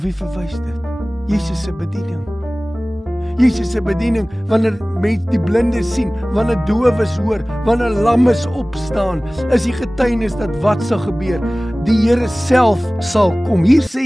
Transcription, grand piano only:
X:1
M:4/4
L:1/8
Q:1/4=190
K:F
V:1 name="Grand piano"
z [Dd]2 [B,B]2 [Dd] [B,B]2 | [E,E]2 [G,G]2 [B,B]2 [G,G] [Dd]- | [Dd] [A,A]2 [F,F]2 [A,A] [F,F]2 | [E,E]2 [G,G]2 [B,B]2 [G,G] [Ff] |
z [A,Ac] [F,Ff] [A,Ac] [F,Ff] [A,Ac]2 [G,GB] | [_E,_E_e]2 [G,GB] [E,Ee]2 [A,Ac]2 [D,Dd]- | [D,Dd] [F,FA] [D,Dd] [F,FA] [D,Dd] [F,FA]2 [_E,_EG] | [C,Cc]2 [_E,_EG] [C,Cc]2 [^F,^FA]2 [B,,B,B]- |
[B,,B,B] [D,DF] [B,,B,B] [D,DF] [B,,B,B] [D,DF]2 [_D,_DF] | [B,,B,B]2 [_D,_DF] [B,,B,B]2 [D,D_E]2 [F,Ff]- | [F,Ff] [A,Ac] [F,Ff] [A,Ac] [F,Ff] [A,Ac]2 [A,Ac] |]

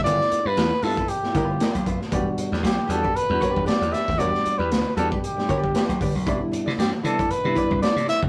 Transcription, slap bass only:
X:1
M:4/4
L:1/16
Q:"Swing 16ths" 1/4=116
K:Em
V:1 name="Slap bass" clef=bass
G,,, z2 G,, E,, z G,, z3 G,,,2 z B,,,2 z | E,,, z2 E,, B,,, z E,, z2 E,, z E,,, z E,, z ^D,,, | E,,, z2 E,, D,, z E,, z3 G,,,2 z B,,, G,,, B,,, | C,, z2 C, G,, z C, z2 C, z C,, z C, z F,,, |]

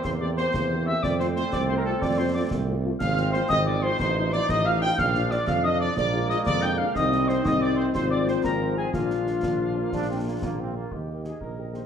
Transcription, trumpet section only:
X:1
M:6/8
L:1/16
Q:3/8=121
K:Fmix
V:1 name="Trumpet section"
c2 d2 c6 =e2 | d2 c2 c2 d2 c B A2 | d2 c2 d2 z6 | [K:Bbmix] f4 c2 e2 d2 c2 |
c4 d2 e2 f2 g2 | f4 d2 f2 e2 d2 | d4 e2 d2 g2 f2 | e4 c2 e2 d2 c2 |
c2 d2 c2 B4 A2 | F12- | F8- F2 F2 | G4 A2 B4 c2 |]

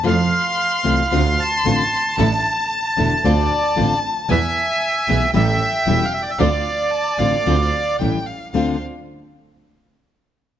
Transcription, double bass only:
X:1
M:4/4
L:1/8
Q:1/4=113
K:Dm
V:1 name="Double bass" clef=bass
F,, z2 C,, D,, z A,,, z | A,,, z2 E,,, D,, z A,,, z | E,, z2 =B,,, A,,, z E,,, z | D,, z2 A,,, D,, z A,,, z |
D,, z6 z |]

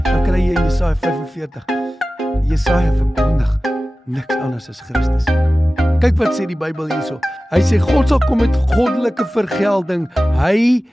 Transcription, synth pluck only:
X:1
M:4/4
L:1/16
Q:"Swing 16ths" 1/4=92
K:Cm
V:1 name="Synth pluck"
g z2 f z2 a z3 a z f3 z | g z2 e z2 g z3 g z3 f z | g z2 f z2 e z3 f z g3 z | z2 e z2 f e z e z f z3 e z |]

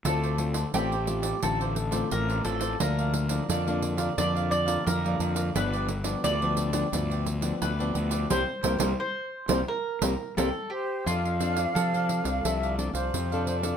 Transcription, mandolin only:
X:1
M:4/4
L:1/8
Q:1/4=87
K:F
V:1 name="Mandolin"
A2 G2 A2 B A | B4 d d B2 | =B2 d4 B2 | c2 c2 B2 A G |
F2 A6 |]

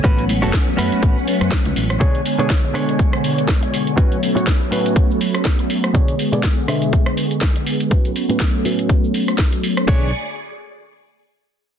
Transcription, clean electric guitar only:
X:1
M:4/4
L:1/16
Q:"Swing 16ths" 1/4=122
K:Bdor
V:1 name="Clean electric guitar"
[CFB]2 z [CFA] z2 [CFB]3 z6 z | [B,,DGc]2 z [B,,DGc] z2 [B,,DGc]3 z6 z | [A,,CFB]2 z [A,,CFc] z2 [A,,CFB]3 z6 z | [B,,DGc]2 z [B,,DGd] z2 [B,,DGe]3 z6 z |
[A,,CFB]2 z [A,,CFB] z2 [A,,CFB]3 z6 z | [DGc]2 z12 z2 |]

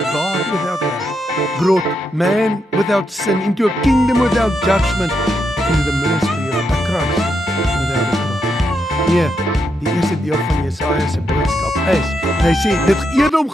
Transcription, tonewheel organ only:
X:1
M:4/4
L:1/16
Q:"Swing" 1/4=126
K:Dm
V:1 name="Tonewheel organ"
z2 [D,FAce] z3 [D,FAcd] z3 [cg] [D,FAce] z2 [cf] [D,FAce] | z2 [D,FAce] z3 [D,FAcg] z3 [ce] [D,FAce] z2 [ce] [D,FAce] | z2 [FABd] z3 [FABe] z3 [Bd] [FABf] z2 [Be] [FABe] | z2 [EFAc] z3 [EFAd] z3 [Ad] [EFAc] z2 [Ac] [EFAc] |
z2 [EFAd] z3 [EFAd] z3 [Ac] [EFAc] z2 [Ac] [EFAd] | z2 [EFAc] z3 [EFAd] z3 [Ac] [EFAc] z2 [Ac] [EFAd] | z2 [^CEG^B] z3 [CEGA] z3 [GB] [CEGB] z2 [GB] [CEG] |]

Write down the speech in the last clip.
God without wrath brought man without sin into a kingdom without judgment through the ministry of a Christ without a cross. Nee, die eerste deel van Jesaja se boodskap is en hy sê dit Edom